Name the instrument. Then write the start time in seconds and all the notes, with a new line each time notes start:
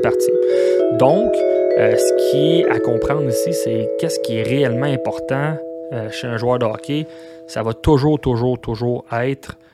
vibraphone
Already playing: E4 F#4 G#4 B4
0.04 F#4
0.20 G#4 B4
0.35 F#4
0.49 G#4 C#5
0.65 F#4
0.79 E4 E5
0.94 G#4
1.09 F#4 D#5
1.24 G#4
1.40 F#4 C#5
1.55 G#4
1.71 F#4 B4
1.86 G#4
2.00 F#4
2.17 G#4
2.32 F#4
2.47 G#4
2.63 E4 A4
2.79 C#5
2.96 B4
3.13 C#5
3.29 B4 C#5
3.47 C#5
3.63 B4
3.81 C#5
3.98 B4
4.17 C#5
4.34 B4
4.53 C#5
4.70 E4 B4 E5